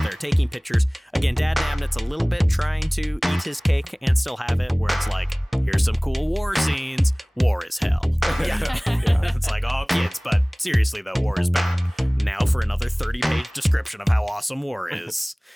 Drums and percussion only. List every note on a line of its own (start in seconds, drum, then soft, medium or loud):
0.12 closed hi-hat soft
0.32 kick loud
0.32 closed hi-hat loud
0.53 closed hi-hat soft
0.74 kick loud
0.74 closed hi-hat medium
0.95 closed hi-hat soft
1.15 kick medium
1.15 closed hi-hat medium
1.37 closed hi-hat soft
1.57 clap loud
1.57 closed hi-hat medium
1.78 closed hi-hat soft
1.99 closed hi-hat medium
2.20 closed hi-hat soft
2.40 kick loud
2.40 closed hi-hat medium
2.61 closed hi-hat soft
2.82 closed hi-hat medium
3.03 closed hi-hat soft
3.24 clap loud
3.24 closed hi-hat medium
3.45 closed hi-hat soft
3.65 kick loud
3.65 closed hi-hat loud
3.86 closed hi-hat soft
4.07 kick loud
4.07 closed hi-hat medium
4.28 closed hi-hat soft
4.49 closed hi-hat loud
4.70 closed hi-hat soft
4.90 clap loud
4.90 closed hi-hat medium
5.11 closed hi-hat soft
5.32 closed hi-hat medium
5.53 closed hi-hat soft
5.73 kick loud
5.73 closed hi-hat medium
5.94 closed hi-hat soft
6.15 closed hi-hat medium
6.36 closed hi-hat soft
6.57 clap loud
6.57 closed hi-hat medium
6.78 closed hi-hat soft
6.98 kick loud
6.98 closed hi-hat loud
7.19 closed hi-hat soft
7.40 kick loud
7.40 closed hi-hat medium
7.61 closed hi-hat soft
7.82 kick medium
7.82 closed hi-hat medium
8.03 closed hi-hat soft
8.23 clap loud
8.23 closed hi-hat medium
8.45 closed hi-hat soft
8.65 closed hi-hat medium
8.86 closed hi-hat soft
9.07 kick loud
9.07 closed hi-hat medium
9.28 closed hi-hat soft
9.49 closed hi-hat medium
9.70 closed hi-hat soft
9.90 clap loud
9.90 closed hi-hat medium
10.11 closed hi-hat soft
10.32 kick loud
10.32 closed hi-hat medium
10.53 closed hi-hat soft
10.74 kick loud
10.74 closed hi-hat medium
10.95 closed hi-hat soft
11.16 closed hi-hat medium
11.37 closed hi-hat soft
11.57 clap loud
11.57 closed hi-hat medium
11.78 closed hi-hat soft
11.99 closed hi-hat medium
12.20 closed hi-hat soft
12.40 kick loud
12.40 closed hi-hat medium
12.62 closed hi-hat soft
12.82 closed hi-hat medium
13.03 closed hi-hat soft
13.24 clap loud
13.24 closed hi-hat medium
13.45 closed hi-hat soft
13.65 kick loud
13.65 closed hi-hat medium
13.86 closed hi-hat soft
14.07 kick loud
14.07 closed hi-hat medium
14.28 closed hi-hat soft